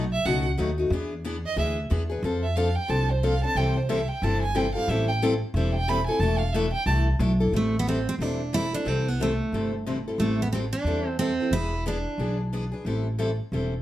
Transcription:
Already playing: upright bass B1
0.12 violin E5
0.25 upright bass C#2, steel-string acoustic guitar B2 F#3 A3 D#4 F#4, violin F#5
0.58 upright bass D#2, steel-string acoustic guitar B2 F#3 A3 D#4 F#4
0.78 steel-string acoustic guitar A3 D#4 F#4
0.90 upright bass E2, steel-string acoustic guitar E3 B3 D4 G#4
1.25 steel-string acoustic guitar E3 B3 D4 G#4
1.46 violin D#5
1.56 upright bass D2, steel-string acoustic guitar E3 B3 D4 G#4, violin E5
1.90 upright bass E2, steel-string acoustic guitar E3 B3 D4 G#4
2.10 steel-string acoustic guitar B3 D4 G#4
2.23 upright bass F2, steel-string acoustic guitar F3 C4 D4 A4
2.43 violin E5
2.56 steel-string acoustic guitar F3 C4 D4 A4, violin F5
2.75 violin G5
2.88 upright bass C2, steel-string acoustic guitar F3 C4 D4 A4, violin A5
3.11 violin C5
3.23 steel-string acoustic guitar F3 C4 D4 A4, violin F5
3.44 steel-string acoustic guitar C4 D4 A4, violin A5
3.55 upright bass C2, steel-string acoustic guitar C3 E3 G3 C4 E4 A4, violin G5
3.77 violin C5
3.89 steel-string acoustic guitar C3 E3 G3 C4 E4 A4, violin E5
4.08 violin G5
4.22 upright bass G1, steel-string acoustic guitar C3 E3 G3 C4 E4 A4, violin A5
4.42 violin G#5
4.55 steel-string acoustic guitar C3 E3 G3 C4 E4 A4, violin G5
4.75 steel-string acoustic guitar G3 C4 E4 A4, violin F5
4.88 upright bass A1, steel-string acoustic guitar E3 G3 C4 E4 A4, violin E5
5.08 violin G5
5.22 steel-string acoustic guitar E3 G3 C4 E4 A4
5.54 upright bass E1, steel-string acoustic guitar E3 G3 C4 E4 A4, violin E5
5.75 violin G5
5.88 steel-string acoustic guitar E3 G3 C4 E4 A4, violin B5
6.07 steel-string acoustic guitar E4 A4, violin G#5
6.11 steel-string acoustic guitar C4
6.19 upright bass E1, steel-string acoustic guitar E3 A3 D4 E4 A4, violin A5
6.38 violin F5
6.53 steel-string acoustic guitar E3 A3 D4 E4 A4, violin E5
6.73 violin G5
6.86 upright bass C2, steel-string acoustic guitar E3 A3 D4 E4 A4, violin A5
7.19 upright bass B1, steel-string acoustic guitar E3 A3 D4 E4 A4
7.40 steel-string acoustic guitar D4 E4 A4
7.52 upright bass A1, steel-string acoustic guitar E3 G3 C4 E4 A4
7.56 steel-string acoustic guitar A3
7.79 steel-string acoustic guitar B3
7.87 steel-string acoustic guitar E3 G3 C4 E4 A4
8.09 steel-string acoustic guitar C4
8.19 upright bass E1, steel-string acoustic guitar E3 G3 C4 D4 E4 A4
8.53 steel-string acoustic guitar E3 G3 C4 E4 A4
8.73 steel-string acoustic guitar C4 D4 E4 A4
8.85 upright bass C2, steel-string acoustic guitar C3 E3 G3 C4 E4 A4
9.08 steel-string acoustic guitar B3
9.20 steel-string acoustic guitar C3 E3 G3 A3 C4 E4 A4
9.52 upright bass G1, steel-string acoustic guitar C3 E3 G3 C4 E4 A4
9.86 steel-string acoustic guitar C3 E3 G3 C4 E4 A4
10.08 steel-string acoustic guitar G3 C4 E4 A4
10.18 upright bass A1, steel-string acoustic guitar E3 G3 A3 C4 E4 A4
10.42 steel-string acoustic guitar B3
10.53 steel-string acoustic guitar E3 G3 C4 E4 A4
10.73 steel-string acoustic guitar D4
10.84 upright bass E2, steel-string acoustic guitar E3 G3 C4 E4 A4
11.19 steel-string acoustic guitar E3 G3 C4 E4 A4
11.40 steel-string acoustic guitar C4 E4 A4
11.51 upright bass E1, steel-string acoustic guitar E3 B3 D4 E4 G#4
11.86 steel-string acoustic guitar E3 B3 D4 G#4
12.18 upright bass B1, steel-string acoustic guitar E3 B3 D4 G#4
12.53 steel-string acoustic guitar E3 B3 D4 G#4
12.72 steel-string acoustic guitar B3 D4 G#4
12.85 upright bass A1, steel-string acoustic guitar E3 G3 C4 E4 A4
13.18 steel-string acoustic guitar E3 G3 C4 E4 A4
13.52 upright bass E1, steel-string acoustic guitar E3 G3 C4 E4 A4

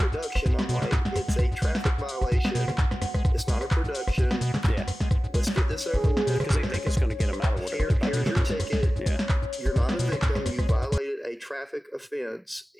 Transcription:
Already playing: analog synth pad F#5
0.12 acid bass G#2, shaker
0.23 open hi-hat, shaker
0.35 acid bass G#1, cross-stick, shaker
0.46 acid bass G#2, kick, shaker
0.59 acid bass B3, cross-stick, snare, shaker
0.69 acid bass B2, open hi-hat, shaker
0.81 acid bass C#3, cross-stick, snare, clap, shaker
0.92 acid bass G#2, kick, snare, clap, shaker
1.05 acid bass G#2, snare, shaker
1.16 acid bass F#2, cross-stick, open hi-hat, shaker
1.28 acid bass G#3, kick, snare, shaker
1.39 acid bass G#2, kick, cross-stick, shaker
1.52 acid bass G#2, shaker
1.62 acid bass G#3, kick, cross-stick, open hi-hat, shaker
1.75 snare, shaker
1.85 kick, cross-stick, clap, shaker
1.98 acid bass G#2, shaker
2.09 open hi-hat, shaker
2.21 acid bass G#1, cross-stick, shaker
2.32 acid bass G#2, kick, shaker
2.45 acid bass B3, cross-stick, snare, shaker
2.55 acid bass B2, open hi-hat, shaker
2.68 acid bass C#3, cross-stick, shaker
2.78 acid bass G#2, kick, clap, shaker
2.91 acid bass G#2, cross-stick, snare, shaker
3.02 acid bass F#2, cross-stick, snare, open hi-hat, shaker
3.14 acid bass G#3, kick, cross-stick, shaker
3.25 acid bass G#2, kick, cross-stick, shaker
3.38 acid bass G#2, shaker
3.48 acid bass G#3, kick, cross-stick, open hi-hat, shaker
3.61 cross-stick, shaker
3.71 kick, cross-stick, clap, shaker
3.84 acid bass G#2, shaker
3.95 open hi-hat, shaker
4.07 acid bass G#1, cross-stick, shaker
4.18 acid bass G#2, kick, shaker
4.31 acid bass B3, cross-stick, snare, shaker
4.41 acid bass B2, open hi-hat, shaker
4.53 acid bass C#3, cross-stick, snare, clap, shaker
4.64 acid bass G#2, kick, snare, clap, shaker
4.77 acid bass G#2, snare, shaker
4.88 acid bass F#2, cross-stick, open hi-hat, shaker
5.00 acid bass G#3, kick, snare, shaker
5.11 acid bass G#2, analog synth pad C#5, kick, cross-stick, shaker
5.24 acid bass G#2, shaker
5.34 acid bass G#3, kick, cross-stick, open hi-hat, shaker
5.47 snare, shaker
5.57 kick, cross-stick, clap, shaker
5.70 acid bass G#2, shaker
5.81 open hi-hat, shaker
5.94 acid bass G#1, soft synth lead G#4, cross-stick, shaker
6.04 acid bass G#2, kick, shaker
6.17 acid bass B3, cross-stick, snare, shaker
6.27 acid bass B2, open hi-hat, shaker
6.40 acid bass C#3, cross-stick, shaker
6.50 acid bass G#2, kick, clap, shaker
6.63 acid bass G#2, cross-stick, snare, shaker
6.74 acid bass F#2, cross-stick, snare, open hi-hat, shaker
6.87 acid bass G#3, kick, cross-stick, shaker
6.97 acid bass G#2, kick, cross-stick, shaker
7.10 acid bass G#2, shaker
7.20 acid bass G#3, kick, cross-stick, open hi-hat, shaker
7.33 cross-stick, shaker
7.43 kick, cross-stick, clap, shaker
7.56 acid bass G#2, shaker
7.67 open hi-hat, shaker
7.80 acid bass G#1, cross-stick, shaker
7.90 acid bass G#2, kick, shaker
8.03 acid bass B3, cross-stick, snare, shaker
8.13 acid bass B2, open hi-hat, shaker
8.26 acid bass C#3, cross-stick, snare, clap, shaker
8.36 acid bass G#2, kick, snare, clap, shaker
8.49 acid bass G#2, snare, shaker
8.60 acid bass F#2, cross-stick, open hi-hat, shaker
8.73 acid bass G#3, kick, snare, shaker
8.83 acid bass G#2, kick, cross-stick, shaker
8.96 acid bass G#2, shaker
9.06 acid bass G#3, kick, cross-stick, open hi-hat, shaker
9.19 snare, shaker
9.29 kick, cross-stick, clap, shaker
9.42 acid bass G#2, shaker
9.53 open hi-hat, shaker
9.66 acid bass G#1, cross-stick, shaker
9.76 acid bass G#2, kick, shaker
9.89 acid bass B3, cross-stick, snare, shaker
9.99 acid bass B2, open hi-hat, shaker
10.12 acid bass C#3, cross-stick, shaker
10.22 acid bass G#2, kick, clap, shaker
10.35 acid bass G#2, cross-stick, snare, shaker
10.46 acid bass F#2, cross-stick, snare, open hi-hat, shaker
10.59 acid bass G#3, kick, cross-stick, shaker
10.69 acid bass G#2, kick, cross-stick, shaker
10.82 acid bass G#2, shaker
10.92 acid bass G#3, kick, cross-stick, open hi-hat, shaker

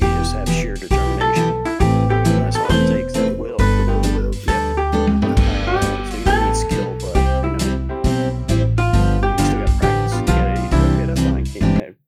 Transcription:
0.01 upright bass E1, steel-string acoustic guitar E3 B3 E4 G4, hollow-body jazz guitar G4, kick, open hi-hat
0.46 steel-string acoustic guitar E3 B3 E4 G4, closed hi-hat
0.75 open hi-hat
0.90 upright bass B1, steel-string acoustic guitar E3 B3 E4 G4, hollow-body jazz guitar G4, kick, open hi-hat
1.21 hollow-body jazz guitar A4
1.35 steel-string acoustic guitar E3 B3 E4 G4, closed hi-hat
1.65 hollow-body jazz guitar E4, open hi-hat
1.80 upright bass A1, steel-string acoustic guitar E3 A3 C4 E4 B4, hollow-body jazz guitar G4, kick, open hi-hat
2.09 upright piano B3 C4 E4 A4, hollow-body jazz guitar G4
2.25 steel-string acoustic guitar E3 A3 C4 E4 B4, closed hi-hat
2.54 hollow-body jazz guitar A4, open hi-hat
2.65 hollow-body jazz guitar B4
2.69 upright bass E1, steel-string acoustic guitar E3 A3 C4 E4 B4, hollow-body jazz guitar C5, kick, open hi-hat
3.14 steel-string acoustic guitar E3 A3 C4 E4 B4, closed hi-hat
3.58 upright bass G1, steel-string acoustic guitar G3 B3 D4 A4, hollow-body jazz guitar B4, kick, open hi-hat
3.87 upright piano A3 B3 D4 G4
4.03 steel-string acoustic guitar G3 B3 D4 A4, closed hi-hat
4.32 open hi-hat
4.48 upright bass D2, steel-string acoustic guitar G3 B3 D4 A4, hollow-body jazz guitar A4, kick, open hi-hat
4.77 hollow-body jazz guitar G4
4.92 steel-string acoustic guitar G3 B3 D4 A4, high tom
5.07 high tom
5.22 upright piano A3 B3 D4 G4, floor tom
5.37 upright bass G1, steel-string acoustic guitar G3 B3 D4 A4, kick, crash
5.67 hollow-body jazz guitar G4
5.82 upright bass G1, steel-string acoustic guitar G3 B3 D4 A4, closed hi-hat
6.11 hollow-body jazz guitar F4, open hi-hat
6.25 upright bass A1, steel-string acoustic guitar G3 B3 D4 A4, upright piano A3 B3 D4 G4, hollow-body jazz guitar A4, kick, open hi-hat
6.70 upright bass B1, steel-string acoustic guitar G3 B3 D4 A4, closed hi-hat
7.00 open hi-hat
7.15 upright bass C2, steel-string acoustic guitar C3 G3 C4 E4 G4, hollow-body jazz guitar G4, kick, open hi-hat
7.44 hollow-body jazz guitar E4
7.59 steel-string acoustic guitar C3 G3 C4 E4 G4, closed hi-hat
7.89 upright piano G3 C4 E4 G4
8.04 upright bass B1, steel-string acoustic guitar C3 G3 C4 E4 G4, kick, open hi-hat
8.48 upright bass A1, steel-string acoustic guitar C3 G3 C4 E4 G4, closed hi-hat
8.78 hollow-body jazz guitar F4, open hi-hat
8.93 upright bass G1, steel-string acoustic guitar D3 F3 B3 D4 G4, kick, open hi-hat
9.23 hollow-body jazz guitar G4
9.38 upright bass G1, steel-string acoustic guitar D3 F3 B3 D4 G4, upright piano G3 B3 D4 F4, closed hi-hat
9.67 kick, open hi-hat
9.82 upright bass A1, steel-string acoustic guitar D3 F3 B3 D4 G4, hollow-body jazz guitar G4, kick, open hi-hat
10.11 upright piano G3 B3 D4 F4
10.27 upright bass B1, steel-string acoustic guitar D3 F3 B3 D4 G4, hollow-body jazz guitar F4, closed hi-hat
10.56 open hi-hat
10.71 upright bass C2, steel-string acoustic guitar C3 E3 D4 G4, upright piano G3 C4 D4 E4, hollow-body jazz guitar E4, kick, open hi-hat
11.16 steel-string acoustic guitar C3 E3 D4 G4, closed hi-hat
11.45 open hi-hat
11.60 upright bass G1, steel-string acoustic guitar C3 E3 D4 G4, high tom
11.76 high tom

